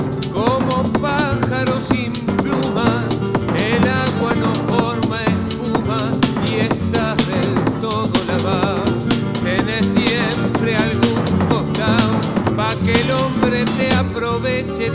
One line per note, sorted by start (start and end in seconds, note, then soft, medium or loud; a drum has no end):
0.12 shaker soft
0.22 closed hi-hat medium
0.22 shaker medium
0.36 0.79 G1 medium
0.36 shaker soft
0.47 kick loud
0.47 low bongo soft
0.47 shaker medium
0.60 mid tom medium
0.60 shaker soft
0.71 closed hi-hat medium
0.71 shaker medium
0.84 0.92 G1 medium
0.84 shaker soft
0.94 kick loud
0.94 shaker medium
1.08 low bongo soft
1.08 shaker soft
1.19 1.75 C2 loud
1.19 closed hi-hat medium
1.19 shaker medium
1.32 shaker soft
1.43 kick loud
1.43 shaker medium
1.57 shaker soft
1.66 closed hi-hat loud
1.66 low bongo soft
1.66 shaker medium
1.79 shaker soft
1.91 2.01 C2 loud
1.91 kick loud
1.91 shaker medium
2.04 shaker soft
2.15 closed hi-hat medium
2.15 shaker medium
2.28 2.71 G1 medium
2.28 low bongo soft
2.28 shaker soft
2.39 kick loud
2.39 shaker medium
2.52 mid tom medium
2.52 shaker soft
2.63 closed hi-hat medium
2.63 shaker medium
2.76 2.84 G1 medium
2.76 shaker soft
2.87 kick loud
2.87 low bongo soft
2.87 shaker medium
3.01 shaker soft
3.11 3.21 D#2 medium
3.11 closed hi-hat loud
3.11 shaker loud
3.25 shaker soft
3.35 kick loud
3.35 shaker medium
3.48 mid tom loud
3.48 low bongo soft
3.48 shaker soft
3.59 3.78 G1 loud
3.59 closed hi-hat loud
3.59 shaker loud
3.72 mid tom medium
3.72 shaker soft
3.83 3.93 C2 loud
3.83 kick loud
3.83 shaker medium
3.96 shaker soft
4.07 closed hi-hat medium
4.07 low bongo soft
4.07 shaker loud
4.20 4.63 G1 medium
4.20 shaker soft
4.31 kick loud
4.31 shaker medium
4.44 mid tom medium
4.44 shaker soft
4.55 closed hi-hat medium
4.55 shaker medium
4.68 4.76 G1 medium
4.68 low bongo soft
4.68 shaker soft
4.79 kick loud
4.79 shaker medium
4.93 shaker soft
5.02 5.59 C2 medium
5.02 closed hi-hat loud
5.02 shaker medium
5.16 closed hi-hat soft
5.16 shaker soft
5.27 kick loud
5.27 low bongo soft
5.27 shaker medium
5.40 shaker soft
5.51 closed hi-hat loud
5.51 shaker medium
5.64 shaker soft
5.74 5.85 C2 loud
5.74 kick loud
5.74 low bongo soft
5.74 shaker medium
5.89 shaker soft
5.99 closed hi-hat medium
5.99 shaker loud
6.12 6.55 G1 medium
6.12 shaker soft
6.23 kick loud
6.23 snare medium
6.23 shaker medium
6.37 mid tom medium
6.37 low bongo soft
6.37 shaker soft
6.47 closed hi-hat medium
6.47 shaker loud
6.60 6.68 G1 medium
6.60 shaker soft
6.71 kick loud
6.71 shaker soft
6.85 shaker soft
6.94 7.05 D#2 medium
6.94 closed hi-hat medium
6.94 low bongo soft
6.94 shaker medium
7.09 shaker soft
7.19 kick loud
7.19 snare medium
7.19 shaker soft
7.32 mid tom medium
7.32 shaker soft
7.43 7.62 G1 medium
7.43 closed hi-hat loud
7.43 shaker loud
7.56 mid tom medium
7.56 low bongo soft
7.56 shaker soft
7.67 7.77 C2 loud
7.67 kick loud
7.67 shaker soft
7.80 shaker soft
7.91 closed hi-hat medium
7.91 shaker medium
8.04 8.47 G1 medium
8.04 shaker soft
8.15 kick loud
8.15 snare medium
8.15 low bongo soft
8.15 shaker medium
8.29 mid tom medium
8.29 shaker soft
8.39 closed hi-hat medium
8.39 shaker medium
8.52 8.60 G1 medium
8.52 shaker soft
8.63 kick loud
8.63 shaker soft
8.76 low bongo soft
8.76 shaker soft
8.87 9.43 C2 medium
8.87 closed hi-hat medium
8.87 shaker medium
9.00 shaker soft
9.11 kick loud
9.11 snare medium
9.11 shaker medium
9.25 shaker soft
9.35 closed hi-hat medium
9.35 low bongo soft
9.35 shaker medium
9.49 shaker soft
9.59 9.69 C2 loud
9.59 kick loud
9.59 shaker soft
9.72 shaker soft
9.82 closed hi-hat medium
9.82 shaker medium
9.96 10.39 G1 medium
9.96 low bongo soft
9.96 shaker soft
10.07 kick loud
10.07 snare medium
10.07 shaker soft
10.20 mid tom medium
10.20 shaker soft
10.31 closed hi-hat medium
10.31 shaker medium
10.44 10.52 G1 medium
10.44 shaker soft
10.55 kick loud
10.55 low bongo soft
10.55 shaker medium
10.69 shaker soft
10.79 10.89 D#2 medium
10.79 closed hi-hat medium
10.79 shaker loud
10.92 shaker soft
11.02 kick loud
11.02 snare medium
11.02 shaker soft
11.16 mid tom medium
11.16 low bongo soft
11.16 shaker soft
11.26 11.46 G1 loud
11.26 closed hi-hat medium
11.26 shaker medium
11.40 mid tom medium
11.40 shaker soft
11.51 11.61 C2 loud
11.51 kick loud
11.51 shaker soft
11.65 shaker soft
11.74 closed hi-hat medium
11.74 low bongo soft
11.74 shaker medium
11.88 12.31 G1 medium
11.88 shaker soft
11.99 kick loud
11.99 snare medium
11.99 shaker medium
12.12 mid tom medium
12.12 shaker soft
12.23 closed hi-hat medium
12.23 shaker medium
12.36 12.44 G1 medium
12.36 low bongo soft
12.36 shaker soft
12.47 13.20 C2 medium
12.47 kick loud
12.47 shaker soft
12.60 shaker soft
12.71 closed hi-hat medium
12.71 shaker medium
12.84 closed hi-hat soft
12.84 shaker soft
12.95 kick loud
12.95 snare medium
12.95 low bongo soft
12.95 shaker medium
13.09 shaker soft
13.19 13.34 G1 medium
13.19 closed hi-hat medium
13.19 shaker medium
13.32 13.40 F2 medium
13.32 shaker soft
13.43 13.53 C2 loud
13.43 kick loud
13.67 closed hi-hat medium
13.67 ride medium
13.67 low bongo soft
13.80 13.98 G1 medium
13.91 kick loud
13.91 snare medium
13.91 low bongo medium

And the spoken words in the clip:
como pájaro sin plumas, el agua no forma espuma y estás del todo lavado. Tenés siempre algún costado pa' que el hombre te aproveche,